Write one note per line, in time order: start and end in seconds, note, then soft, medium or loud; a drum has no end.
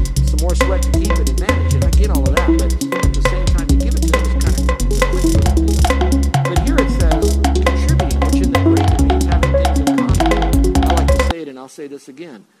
0.00 0.11 F#1 medium
0.05 closed hi-hat medium
0.16 0.99 B1 loud
0.16 0.23 C#3 medium
0.16 closed hi-hat medium
0.27 0.37 C#5 medium
0.27 closed hi-hat soft
0.39 closed hi-hat medium
0.49 0.56 C#4 medium
0.49 closed hi-hat medium
0.61 0.67 C#4 loud
0.61 cross-stick loud
0.61 closed hi-hat medium
0.72 0.78 C#5 medium
0.83 closed hi-hat medium
0.94 1.00 E4 loud
0.94 kick medium
0.94 closed hi-hat medium
1.05 1.28 B1 medium
1.05 1.11 G#4 medium
1.05 closed hi-hat medium
1.10 cross-stick medium
1.16 closed hi-hat soft
1.27 1.42 A1 medium
1.27 1.33 C#4 medium
1.27 closed hi-hat medium
1.38 1.44 F#4 medium
1.38 closed hi-hat soft
1.49 1.88 E2 loud
1.49 1.53 C#4 medium
1.49 cross-stick loud
1.49 closed hi-hat medium
1.71 1.77 C#3 medium
1.71 closed hi-hat medium
1.82 1.91 C#5 medium
1.82 kick loud
1.82 closed hi-hat medium
1.93 2.76 B1 loud
1.93 kick medium
1.93 closed hi-hat medium
2.04 2.10 C#4 medium
2.04 closed hi-hat soft
2.15 2.21 C#4 loud
2.15 closed hi-hat medium
2.26 2.32 C#5 medium
2.26 kick medium
2.26 closed hi-hat medium
2.37 cross-stick loud
2.37 closed hi-hat medium
2.48 2.54 E4 loud
2.59 2.65 G#4 medium
2.59 closed hi-hat medium
2.70 closed hi-hat medium
2.81 2.87 C#4 medium
2.81 closed hi-hat medium
2.92 2.98 F#4 medium
2.92 cross-stick medium
2.92 closed hi-hat soft
2.96 cross-stick soft
3.00 3.64 F#1 loud
3.00 3.07 C#4 medium
3.00 kick medium
3.00 cross-stick soft
3.00 closed hi-hat medium
3.14 closed hi-hat medium
3.25 3.32 C#3 medium
3.25 cross-stick loud
3.25 closed hi-hat medium
3.36 3.46 C#5 medium
3.47 kick loud
3.47 closed hi-hat medium
3.58 3.65 C#4 medium
3.58 closed hi-hat medium
3.69 4.52 B1 medium
3.69 3.76 C#4 loud
3.69 kick medium
3.69 closed hi-hat medium
3.80 3.87 C#5 medium
3.80 closed hi-hat soft
3.91 closed hi-hat soft
3.97 closed hi-hat soft
4.02 4.09 E4 loud
4.02 closed hi-hat medium
4.08 closed hi-hat medium
4.14 4.20 G#4 medium
4.14 cross-stick loud
4.14 closed hi-hat medium
4.19 closed hi-hat soft
4.25 closed hi-hat soft
4.36 4.42 C#4 medium
4.41 closed hi-hat medium
4.47 4.53 F#4 medium
4.47 kick medium
4.47 closed hi-hat soft
4.49 closed hi-hat soft
4.52 closed hi-hat soft
4.55 4.61 C#4 medium
4.55 closed hi-hat soft
4.58 4.73 B1 medium
4.58 closed hi-hat medium
4.60 closed hi-hat soft
4.63 closed hi-hat soft
4.66 cross-stick medium
4.66 closed hi-hat soft
4.69 closed hi-hat soft
4.80 5.41 F#1 loud
4.80 4.89 B3 medium
4.80 closed hi-hat medium
4.91 4.97 G#4 medium
4.91 closed hi-hat soft
4.93 closed hi-hat soft
4.95 closed hi-hat soft
4.97 closed hi-hat soft
5.00 cross-stick loud
5.00 closed hi-hat soft
5.02 closed hi-hat medium
5.13 5.17 F#4 medium
5.13 closed hi-hat soft
5.15 closed hi-hat soft
5.17 closed hi-hat soft
5.19 closed hi-hat soft
5.22 closed hi-hat soft
5.24 5.28 E4 medium
5.24 closed hi-hat soft
5.27 closed hi-hat soft
5.29 closed hi-hat medium
5.32 5.41 C#5 medium
5.32 kick loud
5.32 closed hi-hat medium
5.39 kick medium
5.39 closed hi-hat soft
5.42 kick medium
5.46 6.29 C#2 loud
5.46 kick medium
5.46 closed hi-hat medium
5.46 percussion blips medium
5.50 closed hi-hat soft
5.57 5.63 E4 loud
5.57 closed hi-hat soft
5.68 5.74 G#4 medium
5.68 closed hi-hat soft
5.71 closed hi-hat soft
5.74 closed hi-hat soft
5.76 kick medium
5.76 closed hi-hat soft
5.79 closed hi-hat medium
5.82 closed hi-hat medium
5.85 closed hi-hat medium
5.85 percussion blips medium
5.87 5.96 C#4 medium
5.87 cross-stick loud
5.87 closed hi-hat medium
5.90 closed hi-hat medium
6.01 6.07 F#4 medium
6.01 percussion blips soft
6.12 6.16 C#4 medium
6.12 closed hi-hat medium
6.23 closed hi-hat soft
6.34 6.40 C#3 medium
6.34 closed hi-hat medium
6.34 percussion blips medium
6.45 6.55 C#5 medium
6.45 cross-stick medium
6.45 closed hi-hat soft
6.56 7.17 G#1 loud
6.56 kick medium
6.56 closed hi-hat medium
6.56 percussion blips medium
6.67 6.73 C#4 medium
6.67 closed hi-hat soft
6.78 6.84 C#4 loud
6.78 cross-stick loud
6.78 closed hi-hat medium
6.89 6.99 B3 medium
7.00 kick loud
7.00 closed hi-hat medium
7.11 7.18 E4 loud
7.11 closed hi-hat medium
7.11 percussion blips medium
7.22 8.05 C#2 loud
7.22 7.29 G#4 medium
7.22 closed hi-hat soft
7.25 closed hi-hat soft
7.28 closed hi-hat medium
7.31 closed hi-hat medium
7.44 7.51 C#4 medium
7.44 closed hi-hat medium
7.44 percussion blips medium
7.55 7.62 F#4 medium
7.55 closed hi-hat soft
7.66 7.70 C#4 medium
7.66 cross-stick loud
7.66 closed hi-hat medium
7.66 percussion blips medium
7.89 7.95 C#3 medium
7.89 closed hi-hat medium
8.00 8.09 C#5 medium
8.00 kick medium
8.00 closed hi-hat soft
8.00 percussion blips medium
8.11 8.34 C#2 medium
8.11 closed hi-hat medium
8.22 8.28 C#4 medium
8.22 cross-stick medium
8.22 closed hi-hat soft
8.22 percussion blips medium
8.25 closed hi-hat soft
8.29 8.39 C#4 loud
8.29 closed hi-hat soft
8.33 8.48 B1 medium
8.33 closed hi-hat medium
8.44 8.53 B3 medium
8.44 closed hi-hat soft
8.55 8.93 F#2 loud
8.55 cross-stick loud
8.55 closed hi-hat medium
8.55 percussion blips medium
8.66 8.72 E4 loud
8.77 8.83 G#4 medium
8.77 closed hi-hat medium
8.77 percussion blips soft
8.80 percussion blips soft
8.84 kick loud
8.84 closed hi-hat soft
8.84 percussion blips soft
8.88 percussion blips soft
8.91 percussion blips soft
8.95 9.82 C#2 medium
8.95 9.05 C#4 medium
8.95 kick medium
8.95 closed hi-hat medium
8.95 percussion blips soft
9.10 9.16 F#4 medium
9.10 percussion blips medium
9.21 9.25 C#4 medium
9.21 closed hi-hat medium
9.32 kick medium
9.32 percussion blips medium
9.43 9.49 C#3 medium
9.43 cross-stick loud
9.43 closed hi-hat medium
9.54 9.63 C#5 medium
9.65 closed hi-hat medium
9.65 percussion blips medium
9.76 9.82 C#4 medium
9.76 closed hi-hat soft
9.87 9.93 C#4 loud
9.87 closed hi-hat medium
9.87 percussion blips medium
9.98 10.07 B3 medium
9.98 cross-stick medium
9.98 closed hi-hat soft
10.09 10.70 G#1 loud
10.09 kick medium
10.11 kick medium
10.14 kick soft
10.14 closed hi-hat medium
10.16 kick soft
10.18 10.26 E4 loud
10.18 kick soft
10.18 closed hi-hat soft
10.18 percussion blips medium
10.26 percussion blips medium
10.31 10.37 G#4 medium
10.31 cross-stick loud
10.31 closed hi-hat medium
10.31 percussion blips medium
10.37 percussion blips soft
10.42 percussion blips medium
10.53 10.59 C#4 medium
10.53 kick loud
10.53 closed hi-hat medium
10.64 10.71 F#4 medium
10.64 closed hi-hat soft
10.75 11.31 C#2 loud
10.75 10.79 C#4 medium
10.75 kick medium
10.75 closed hi-hat medium
10.75 percussion blips soft
10.83 closed hi-hat soft
10.83 percussion blips medium
10.90 percussion blips medium
10.97 11.04 C#3 medium
10.97 closed hi-hat medium
10.97 percussion blips medium
11.08 11.18 C#5 medium
11.08 kick medium
11.08 cross-stick medium
11.08 closed hi-hat medium
11.12 closed hi-hat soft
11.16 cross-stick loud
11.16 closed hi-hat soft
11.19 closed hi-hat medium
11.23 closed hi-hat soft
11.27 closed hi-hat soft